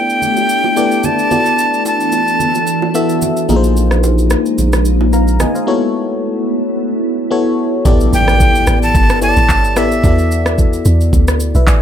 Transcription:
Already playing: ambient pad A3 D4 G4, fm electric piano B3 E4 G4 A4 D5, flute G5
0.10 shaker
0.22 low conga, shaker
0.37 low bongo, shaker
0.49 shaker
0.64 low bongo
0.76 fm electric piano B3 E4 G4 A4 D5, high bongo, shaker
0.91 shaker
1.03 flute A5, low conga, shaker
1.19 shaker
1.30 ambient pad E3 B3 F#4 A4, fm electric piano B3 E4 F#4 A4 D5, low conga, shaker
1.46 shaker
1.59 shaker
1.74 shaker
1.85 flute A5, high bongo, shaker
2.00 shaker
2.12 high bongo, low bongo, shaker
2.28 shaker
2.40 low conga, shaker
2.55 low bongo, shaker
2.67 shaker
2.82 low bongo
2.94 fm electric piano B3 E4 F#4 A4 E5, high bongo, shaker
3.09 shaker
3.22 low conga, shaker
3.37 shaker
3.49 sub bass A#1, ambient pad G#3 A#3 D#4, fm electric piano A#3 D#4 F4 G#4 A#4, low conga, shaker
3.56 fm electric piano C5
3.64 shaker
3.77 shaker
3.91 cross-stick, shaker
4.03 high bongo, shaker
4.18 shaker
4.30 cross-stick, high bongo, low bongo, shaker
4.46 shaker
4.58 sub bass A#1, low conga, shaker
4.73 cross-stick, low bongo, shaker
4.85 shaker
5.01 low bongo
5.13 fm electric piano F5 A#5, high bongo, shaker
5.28 shaker
5.40 fm electric piano D#5 G#5, cross-stick, low conga, shaker
5.55 fm electric piano C5 F5, shaker
5.67 ambient pad A3 B3 E4, fm electric piano B3 E4 F#4 A4 C#5
7.31 fm electric piano B3 E4 F#4 A4 C#5
7.85 log drum bass A1, fm electric piano B3 E4 G4 A4 D5, kick, impact, shaker
8.00 shaker
8.13 log drum bass A1, flute G5, shaker
8.28 cross-stick, shaker
8.40 kick, shaker
8.55 shaker
8.67 log drum bass A1, cross-stick, shaker
8.83 flute A5, shaker
8.95 log drum bass G1, kick, shaker
9.09 cross-stick, shaker
9.21 fm electric piano B3 E4 G4 A4 C#5, flute A5, shaker
9.29 fm electric piano D5
9.37 log drum bass A1, shaker
9.49 log drum bass G1, kick, clap, shaker
9.64 shaker
9.76 log drum bass A1, fm electric piano B3 E4 G4 A4 D5, flute E5, cross-stick, shaker
9.92 shaker
10.03 log drum bass E2, fm electric piano B3 E4 F#4 A4 D5, kick, shaker
10.18 shaker
10.31 shaker
10.46 cross-stick, shaker
10.58 kick, shaker
10.73 shaker
10.85 log drum bass E2, shaker
11.01 shaker
11.13 log drum bass D2, kick, shaker
11.28 cross-stick, shaker
11.40 shaker
11.55 log drum bass B1, fm electric piano B4 E5, shaker
11.67 log drum bass A1, fm electric piano D5 G#5, kick, clap, shaker

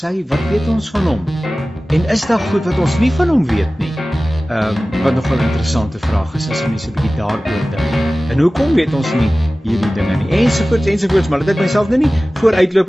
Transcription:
0.31 picked electric bass D#2, clean electric guitar A#3 F4 G4 C#5, cajon bass
0.63 cajon slap
0.95 picked electric bass D#2, cajon slap
1.27 picked electric bass D#3, cajon slap
1.43 clean electric guitar A#3 F4 G4 C#5
1.58 cajon bass, cajon slap
1.76 muted picked electric bass stroke, cajon slap
1.90 picked electric bass D#2, cajon bass
2.07 cajon slap
2.23 muted picked electric bass stroke, cajon slap
2.38 picked electric bass G2, clean electric guitar A#3 F4 G4 D#5
2.54 cajon slap
2.70 picked electric bass D2, clean electric guitar A#3 F4 G4 C#5
2.85 picked electric bass D#2, clean electric guitar A#3 F4 G4 C#5, cajon bass
3.18 cajon slap
3.49 picked electric bass D#2, cajon slap
3.81 picked electric bass D#3, cajon slap
3.97 clean electric guitar A#3 F4 G4 C#5
4.12 picked electric bass D#2, cajon bass, cajon slap
4.30 cajon slap
4.45 cajon slap
4.61 picked electric bass G2, cajon slap
4.76 muted picked electric bass stroke, cajon slap
4.92 picked electric bass F#2, clean electric guitar A#3 F4 G4 C#5
5.08 cajon slap
5.24 picked electric bass D2, clean electric guitar A#3 F4 G4 C#5, cajon slap
5.39 picked electric bass D#2, clean electric guitar A#3 F4 G4 C#5, cajon bass
6.03 picked electric bass D#2, cajon slap
6.34 picked electric bass D#3, cajon slap
6.51 clean electric guitar A#3 F4 G4 C#5
6.66 cajon bass, cajon slap
6.83 muted picked electric bass stroke, cajon slap
6.97 picked electric bass D#2, cajon bass
7.15 cajon slap
7.29 muted picked electric bass stroke, cajon slap
7.45 picked electric bass G2, clean electric guitar A#3 F4 G4 D#5
7.61 cajon bass
7.77 picked electric bass D2, clean electric guitar A#3 F4 G4 C#5
7.92 picked electric bass D#2, clean electric guitar A#3 F4 G4 C#5, cajon bass
8.56 picked electric bass D#2, cajon slap
8.87 picked electric bass D#3, cajon slap
9.04 clean electric guitar A#3 F4 G4 C#5
9.19 picked electric bass D#2, cajon bass, cajon slap
9.37 cajon slap
9.68 picked electric bass G2, cajon slap
9.83 muted picked electric bass stroke, cajon slap
9.99 picked electric bass F#2, clean electric guitar A#3 F4 G4 C#5
10.15 cajon bass
10.31 picked electric bass D2, clean electric guitar A#3 F4 G4 C#5
10.46 picked electric bass D#2, clean electric guitar A#3 F4 G4 C#5, cajon bass
11.09 picked electric bass D#2, cajon slap
11.41 picked electric bass D#3, cajon slap
11.57 clean electric guitar A#3 F4 G4 C#5
11.72 cajon bass, cajon slap
11.89 muted picked electric bass stroke, cajon slap
12.04 picked electric bass D#2, cajon bass
12.21 cajon slap
12.36 muted picked electric bass stroke, cajon slap
12.52 picked electric bass G2, clean electric guitar A#3 F4 G4 D#5

